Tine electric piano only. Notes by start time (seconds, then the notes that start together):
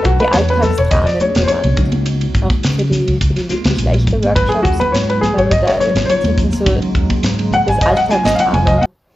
Already playing: A3 B3 C#4 D4 F#4
1.20 A3 B3 C#4 D4 G#4
1.76 G#3 A#3 B3 D#4 F#4
3.49 G#3 A#3 B3 D#4 F4
4.36 F#3 A#3 C#4 D#4 F4
5.79 F#3 A#3 C#4 D#4 F4
6.65 F#3 A#3 C#4 D#4 F#4
8.09 F#3 A#3 C#4 D#4 F4